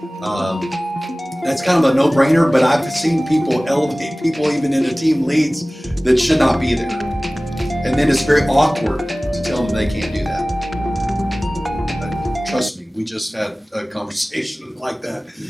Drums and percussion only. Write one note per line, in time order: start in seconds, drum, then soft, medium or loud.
0.26 closed hi-hat medium
0.39 closed hi-hat soft
0.62 clap medium
0.62 closed hi-hat soft
0.72 clap loud
0.72 closed hi-hat medium
1.02 clap medium
1.09 closed hi-hat soft
1.19 closed hi-hat medium
1.25 closed hi-hat soft
1.60 closed hi-hat medium
1.65 clap loud
1.78 closed hi-hat soft
2.02 closed hi-hat soft
2.12 closed hi-hat medium
2.25 closed hi-hat soft
2.58 clap loud
2.58 closed hi-hat medium
2.72 closed hi-hat medium
2.95 clap medium
2.95 closed hi-hat soft
3.05 closed hi-hat medium
3.18 closed hi-hat soft
3.52 clap loud
3.52 closed hi-hat medium
3.98 closed hi-hat medium
4.11 closed hi-hat medium
4.34 clap medium
4.34 closed hi-hat soft
4.44 clap loud
4.44 closed hi-hat medium
4.58 closed hi-hat medium
4.81 clap soft
4.81 closed hi-hat soft
4.83 clap soft
4.85 clap soft
4.85 closed hi-hat soft
4.87 clap soft
4.89 clap soft
4.89 closed hi-hat medium
4.98 closed hi-hat soft
5.04 closed hi-hat soft
5.84 closed hi-hat medium
5.91 kick loud
5.97 closed hi-hat medium
5.97 shaker medium
6.31 kick loud
6.31 clap loud
6.31 closed hi-hat medium
6.44 closed hi-hat medium
6.54 finger snap medium
6.67 kick loud
6.67 closed hi-hat soft
6.77 closed hi-hat medium
6.90 clap medium
6.90 closed hi-hat medium
7.00 finger snap medium
7.13 kick loud
7.24 clap loud
7.24 closed hi-hat medium
7.37 finger snap medium
7.37 closed hi-hat medium
7.47 shaker medium
7.60 finger snap medium
7.60 kick loud
7.60 clap medium
7.60 closed hi-hat soft
7.70 closed hi-hat medium
7.93 kick loud
7.93 cowbell medium
7.93 shaker medium
8.17 clap loud
8.17 closed hi-hat medium
8.30 closed hi-hat medium
8.32 closed hi-hat soft
8.34 closed hi-hat soft
8.36 closed hi-hat soft
8.40 kick loud
8.53 closed hi-hat soft
8.58 closed hi-hat soft
8.63 closed hi-hat medium
8.70 closed hi-hat soft
8.76 finger snap medium
8.76 clap medium
8.76 closed hi-hat medium
8.86 finger snap medium
8.86 kick loud
8.99 cowbell medium
8.99 shaker medium
9.09 clap loud
9.09 closed hi-hat medium
9.23 kick loud
9.23 closed hi-hat medium
9.46 finger snap medium
9.46 clap medium
9.46 closed hi-hat soft
9.56 closed hi-hat medium
9.69 kick soft
9.69 closed hi-hat medium
9.69 shaker medium
9.72 kick medium
9.76 kick medium
9.79 kick medium
9.84 kick medium
9.87 kick loud
10.03 clap loud
10.03 closed hi-hat medium
10.16 kick loud
10.16 closed hi-hat medium
10.26 finger snap medium
10.39 closed hi-hat soft
10.49 kick loud
10.49 closed hi-hat medium
10.62 clap medium
10.62 closed hi-hat medium
10.72 finger snap medium
10.96 kick loud
10.96 closed hi-hat medium
11.00 closed hi-hat medium
11.03 closed hi-hat medium
11.09 finger snap medium
11.09 closed hi-hat medium
11.11 closed hi-hat soft
11.16 closed hi-hat soft
11.16 shaker medium
11.32 finger snap medium
11.32 clap medium
11.32 closed hi-hat soft
11.42 kick loud
11.42 closed hi-hat medium
11.55 closed hi-hat medium
11.55 shaker medium
11.65 cowbell medium
11.65 shaker medium
11.78 kick loud
11.89 clap loud
11.89 closed hi-hat medium
12.02 closed hi-hat medium
12.12 finger snap medium
12.25 kick loud
12.25 closed hi-hat soft
12.35 closed hi-hat medium
12.48 finger snap medium
12.48 clap medium
12.48 closed hi-hat medium
12.58 finger snap medium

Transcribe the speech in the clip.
Um, that's kind of a no-brainer, but I've seen people elevate people even in a team leads that should not be there, and then it's very awkward to tell them they can't do that. Uh, trust me, we just had a conversation like that,